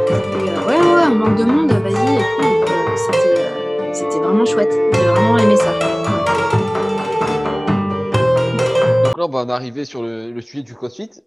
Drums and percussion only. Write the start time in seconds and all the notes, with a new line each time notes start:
0.12 darbuka dum
0.35 darbuka tek
0.57 darbuka tek
0.80 darbuka tek
1.03 darbuka tek
1.26 darbuka tek, darbuka dum
1.49 darbuka tek
1.71 darbuka dum
1.94 darbuka tek
2.17 darbuka tek
2.39 darbuka tek
2.62 darbuka tek
2.87 darbuka tek, darbuka dum
3.09 darbuka tek
4.92 darbuka dum
5.04 darbuka tek
5.16 darbuka tek
5.28 darbuka tek
5.38 darbuka tek
5.60 darbuka tek
5.73 darbuka tek
5.84 darbuka tek
6.07 darbuka tek, darbuka dum
6.18 darbuka tek
6.29 darbuka tek
6.42 darbuka tek
6.53 darbuka dum
6.64 darbuka tek
6.75 darbuka tek
6.88 darbuka tek
6.99 darbuka tek
7.22 darbuka tek
7.34 darbuka tek
7.46 darbuka tek
7.68 darbuka tek, darbuka dum
7.80 darbuka tek
8.03 darbuka tek
8.14 darbuka dum
8.25 darbuka tek
8.36 darbuka tek
8.48 darbuka tek
8.59 darbuka tek
8.82 darbuka tek
8.94 darbuka tek
9.05 darbuka tek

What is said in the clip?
et ouais, ouais, on manque de monde, vas-y et tout. Donc, c'était, c'était vraiment chouette. J'ai vraiment aimé ça. Ouais. D'accord. Donc là, on va en arriver sur le, le sujet du CrossFit.